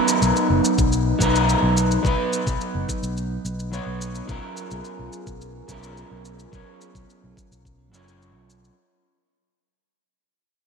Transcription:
0.00 1.16 F#3 medium
0.00 1.17 B3 medium
0.00 4.25 B3 medium
0.00 1.17 D#4 medium
0.00 4.26 D#4 medium
0.00 1.18 A#4 medium
0.08 shaker medium
0.22 0.31 B1 medium
0.22 shaker soft
0.36 shaker soft
0.50 0.59 F#1 medium
0.65 shaker medium
0.78 1.12 B1 medium
0.78 kick loud
0.78 shaker soft
0.92 shaker soft
1.19 1.54 B1 medium
1.19 2.00 F#3 medium
1.19 2.01 B3 medium
1.19 2.01 D#4 medium
1.19 2.02 A#4 medium
1.19 kick medium
1.19 shaker medium
1.36 shaker soft
1.49 shaker soft
1.63 1.96 B1 medium
1.77 shaker medium
1.91 shaker soft
2.03 2.13 B1 medium
2.03 3.68 F#3 medium
2.03 3.69 B3 medium
2.03 3.70 D#4 medium
2.03 3.70 B4 medium
2.03 kick loud
2.03 shaker soft
2.33 shaker medium
2.47 2.56 B1 medium
2.47 kick medium
2.47 shaker soft
2.61 shaker soft
2.75 2.84 F#1 loud
2.89 kick medium
2.89 shaker medium
3.03 3.36 B1 medium
3.03 shaker soft
3.17 shaker soft
3.45 3.78 B1 medium
3.45 shaker medium
3.59 shaker soft
3.72 4.25 F#3 medium
3.72 4.25 B3 medium
3.72 4.25 D#4 medium
3.72 4.26 C#5 medium
3.72 shaker soft
3.87 4.20 B1 medium
4.01 shaker medium
4.15 shaker soft
4.28 4.38 B1 medium
4.28 5.65 F#3 medium
4.28 8.73 B3 medium
4.28 5.65 C#4 medium
4.28 8.73 F4 medium
4.28 5.66 F4 medium
4.28 8.73 G#4 medium
4.28 8.73 A#4 medium
4.28 5.67 A#4 medium
4.28 kick loud
4.28 shaker soft
4.57 shaker medium
4.71 4.80 B1 medium
4.71 shaker soft
4.85 shaker soft
4.99 5.08 B1 medium
5.13 shaker medium
5.27 5.61 B1 medium
5.27 kick medium
5.27 shaker soft
5.41 shaker soft
5.68 6.03 B1 medium
5.68 6.49 F#3 medium
5.68 6.50 C#4 medium
5.68 6.50 F4 medium
5.68 6.51 A#4 medium
5.68 kick medium
5.68 shaker medium
5.83 shaker soft
5.97 shaker soft
6.11 6.45 B1 medium
6.25 shaker medium
6.39 shaker soft
6.52 6.62 B1 medium
6.52 7.90 F#3 medium
6.52 7.90 C#4 medium
6.52 7.91 F4 medium
6.52 7.91 C#5 medium
6.52 kick loud
6.52 shaker soft
6.81 shaker medium
6.95 7.04 B1 medium
6.95 kick medium
6.95 shaker soft
7.10 shaker soft
7.24 7.32 B1 medium
7.37 kick medium
7.37 shaker medium
7.52 7.93 B1 medium
7.52 shaker soft
7.65 kick medium
7.65 shaker soft
7.92 8.36 F#1 medium
7.92 8.73 F#3 medium
7.92 8.74 C#4 medium
7.92 8.74 F4 medium
7.92 8.75 C#5 medium
7.92 shaker medium
8.08 shaker soft
8.22 shaker soft
8.36 8.69 B1 medium
8.50 shaker medium
8.64 shaker soft

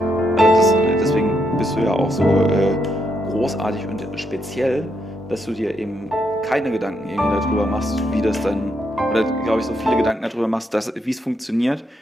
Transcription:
0.00 2.20 F1 medium
0.00 2.21 F2 medium
0.00 0.84 C3 medium
0.00 1.06 D3 medium
0.00 0.62 G3 soft
0.00 0.40 A3 medium
0.00 0.19 F4 medium
0.00 0.36 C5 medium
0.00 0.36 G5 medium
0.00 0.39 C6 loud
0.19 0.53 F4 medium
0.39 0.76 A3 medium
0.39 2.21 A4 medium
0.39 2.19 E5 medium
0.39 2.24 A5 loud
0.62 0.98 G3 soft
0.84 1.20 C3 soft
1.06 1.43 D3 soft
1.29 1.66 C3 soft
1.53 1.91 D3 soft
1.76 2.15 C3 soft
1.99 2.18 D3 soft
2.18 7.12 G2 soft
2.18 7.13 D3 soft
2.18 7.14 G3 soft
2.18 6.11 E5 medium
2.22 7.15 G1 soft
2.22 7.14 A#3 soft
2.22 7.15 D4 soft
2.22 6.08 E4 medium
2.22 6.08 A#4 medium
6.11 7.15 A4 medium
6.11 7.15 E5 soft
6.11 7.17 A5 medium
7.18 10.10 D2 soft
7.18 8.94 D5 medium
7.18 8.94 A5 medium
7.18 8.98 D6 medium
7.43 7.81 C4 soft
7.66 8.03 E4 soft
7.90 8.25 C4 soft
8.12 8.47 D4 soft
8.34 8.69 E4 soft
8.56 8.77 D4 soft
8.79 9.12 E4 soft
8.98 9.34 D4 soft
8.98 9.83 C5 medium
8.98 9.83 G5 medium
8.98 9.86 C6 medium
9.23 9.57 C4 soft
9.44 9.79 D4 soft
9.67 10.01 E4 soft
9.86 10.10 D4 soft
9.86 10.10 A4 medium
9.86 10.10 E5 medium
9.86 10.10 A5 medium

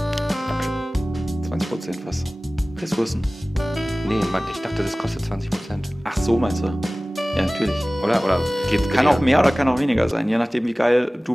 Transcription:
0.00 0.28 A1 medium
0.00 0.58 C4 medium
0.00 0.34 D4 medium
0.00 0.59 G4 medium
0.00 0.58 B4 medium
0.29 0.94 C4 medium
0.29 snare loud
0.29 closed hi-hat medium
0.48 0.79 A1 medium
0.62 0.95 C4 soft
0.62 0.95 G4 medium
0.62 0.95 B4 soft
0.62 closed hi-hat medium
0.94 1.26 E1 medium
0.94 3.52 G3 medium
0.94 3.52 D4 medium
0.94 3.52 F#4 medium
0.94 kick medium
0.94 closed hi-hat medium
1.14 snare soft
1.28 1.59 E2 medium
1.28 closed hi-hat medium
1.60 snare loud
1.60 closed hi-hat medium
1.93 closed hi-hat medium
2.11 2.25 E1 medium
2.26 closed hi-hat medium
2.44 2.75 D2 medium
2.44 closed hi-hat soft
2.58 kick medium
2.58 closed hi-hat medium
2.77 snare soft
2.91 muted fingered electric bass stroke soft
2.91 snare loud
2.91 closed hi-hat medium
3.09 3.23 E1 medium
3.24 kick medium
3.24 open hi-hat medium
3.41 3.56 G1 medium
3.41 closed hi-hat soft
3.55 3.87 A1 loud
3.55 6.13 B3 medium
3.55 6.13 C4 medium
3.55 3.74 D4 medium
3.55 6.13 G4 medium
3.55 kick loud
3.55 closed hi-hat medium
3.74 4.10 E4 medium
3.74 closed hi-hat soft
3.89 4.51 A1 medium
3.89 closed hi-hat medium
4.09 4.58 G4 medium
4.22 snare loud
4.22 closed hi-hat medium
4.54 5.18 E4 medium
4.54 muted fingered electric bass stroke soft
4.54 closed hi-hat medium
4.71 4.86 A1 medium
4.87 closed hi-hat medium
5.04 5.19 A1 medium
5.19 5.50 A1 medium
5.19 closed hi-hat medium
5.52 snare loud
5.52 closed hi-hat medium
5.70 6.01 F#1 medium
5.84 closed hi-hat medium
6.17 6.48 E1 medium
6.17 8.74 G3 medium
6.17 8.74 D4 medium
6.17 8.75 F#4 medium
6.17 kick loud
6.17 closed hi-hat medium
6.50 6.81 E2 medium
6.50 closed hi-hat medium
6.83 snare loud
6.83 closed hi-hat medium
7.15 7.51 D5 medium
7.15 closed hi-hat medium
7.33 7.47 E1 medium
7.48 7.65 E5 medium
7.48 closed hi-hat medium
7.65 7.97 D2 medium
7.65 7.84 D5 medium
7.65 closed hi-hat soft
7.80 8.13 B4 medium
7.80 closed hi-hat medium
8.13 9.41 B4 loud
8.13 muted fingered electric bass stroke soft
8.13 snare loud
8.13 closed hi-hat medium
8.30 8.45 E1 medium
8.46 closed hi-hat medium
8.64 9.09 G1 medium
8.64 closed hi-hat soft
8.77 10.11 G3 medium
8.77 10.11 D4 medium
8.77 10.11 E4 medium
8.77 kick loud
8.77 closed hi-hat medium
8.97 closed hi-hat soft
9.11 9.73 E1 medium
9.11 closed hi-hat medium
9.44 snare loud
9.44 closed hi-hat medium
9.77 muted fingered electric bass stroke soft
9.77 closed hi-hat medium
9.95 10.09 E1 medium

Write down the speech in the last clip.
Dankeschön. 20% was? Ressourcen? Nee, Mann, ich dachte, das kostet 20%. Ach so, meinst du? Ja, natürlich. Oder? Oder geht Kann auch mehr oder kann auch weniger sein, je nachdem, wie geil du